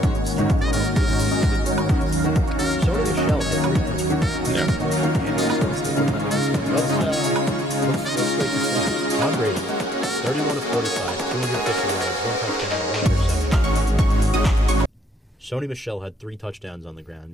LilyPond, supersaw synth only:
\new Staff \with { instrumentName = "Supersaw synth" } { \time 4/4 \key des \major \tempo 4 = 129 <aes des' ees' ges' des''>16 r8. <aes des' ees' ges' f''>16 <aes des' ees' ges' des''>16 r8 <aes des' ees' ges' des''>8 r16 <aes des' ees' ges' ees''>8. <aes des' ees' ges' des''>16 r16 | <bes des' ees' ges' des''>16 r8. <bes des' ees' ges' f''>16 <bes des' ees' ges' des''>16 r8 <bes des' ees' ges' des''>8 r16 <bes des' ees' ges' ees''>8. <bes des' ees' ges' des''>16 r16 | <bes des' ees' ges' des''>16 r8. <bes des' ees' ges' f''>16 <bes des' ees' ges' des''>16 r8 <bes des' ees' ges' des''>8 <bes des' ees' ges' f''>16 r16 <bes des' ees' ges' f''>8 <bes des' ees' ges' ees''>16 r16 | <aes des' ees' f' des''>16 r8. <aes des' ees' f' f''>16 <aes des' ees' f' des''>16 r8 <aes des' ees' f' des''>8 r16 <aes des' ees' f' ees''>8. <aes des' ees' f' des''>16 r16 |
<aes des' ees' f' des''>16 r8. <aes des' ees' f' f''>16 <aes des' ees' f' des''>16 r8 <aes des' ees' f' des''>8 r16 <aes des' ees' f' ees''>8. <aes des' ees' f' des''>16 r16 | <bes des' ges' aes' des''>16 r8. <bes des' ges' aes' ges''>16 <bes des' ges' aes' des''>16 r8 <bes des' ges' aes' des''>8 r16 <bes des' ges' aes' ees''>8. <bes des' ges' aes' des''>16 r16 | <bes des' ges' aes' des''>16 r8. <bes des' ges' aes' ges''>16 <bes des' ges' aes' des''>16 r2 r8 | <aes des' ees' ges' des''>16 r8. <aes des' ees' ges' f''>16 <aes des' ees' ges' des''>16 r8 <aes des' ees' ges' des''>8 r16 <aes des' ees' ges' ees''>8. <aes des' ees' ges' des''>16 r16 | }